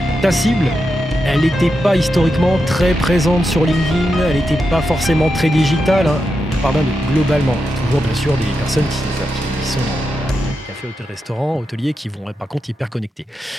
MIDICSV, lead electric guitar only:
0, 0, Header, 1, 2, 480
1, 0, Start_track
1, 0, Key_signature, -3, "minor"
1, 0, Tempo, 834492
1, 1611, Tempo, 892857
1, 1612, Time_signature, 4, 2, 24, 8
1, 2571, Tempo, 941915
1, 3051, Tempo, 1003344
1, 6631, End_track
2, 0, Start_track
2, 0, Title_t, "Lead electric guitar"
2, 0, Program_c, 0, 29
2, 0, Note_on_c, 0, 77, 91
2, 447, Note_off_c, 0, 77, 0
2, 447, Note_on_c, 0, 75, 91
2, 738, Note_off_c, 0, 75, 0
2, 770, Note_on_c, 0, 75, 92
2, 881, Note_off_c, 0, 75, 0
2, 883, Note_on_c, 0, 72, 86
2, 1115, Note_off_c, 0, 72, 0
2, 1128, Note_on_c, 0, 72, 98
2, 1601, Note_off_c, 0, 72, 0
2, 2083, Note_on_c, 0, 75, 85
2, 2201, Note_off_c, 0, 75, 0
2, 2207, Note_on_c, 0, 77, 81
2, 2324, Note_off_c, 0, 77, 0
2, 2324, Note_on_c, 0, 75, 85
2, 2564, Note_off_c, 0, 75, 0
2, 2575, Note_on_c, 0, 77, 99
2, 2805, Note_off_c, 0, 77, 0
2, 2807, Note_on_c, 0, 79, 77
2, 3044, Note_off_c, 0, 79, 0
2, 3057, Note_on_c, 0, 79, 101
2, 3280, Note_off_c, 0, 79, 0
2, 6631, End_track
0, 0, End_of_file